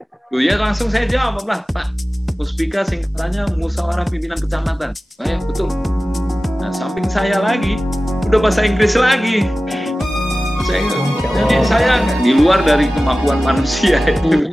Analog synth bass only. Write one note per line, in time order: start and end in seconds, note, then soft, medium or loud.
0.50 1.36 G#1 medium
1.69 2.69 B1 medium
2.88 3.44 G#1 medium
3.47 4.03 C#2 medium
4.36 4.92 G#1 medium
5.25 5.81 F#1 medium
5.85 6.41 A#1 medium
7.63 8.19 F#1 medium
8.22 8.78 A#1 medium
10.01 10.86 G#1 loud
11.19 12.20 B1 medium
12.38 12.94 G#1 medium
12.98 13.54 C#2 medium
13.87 14.40 G#1 loud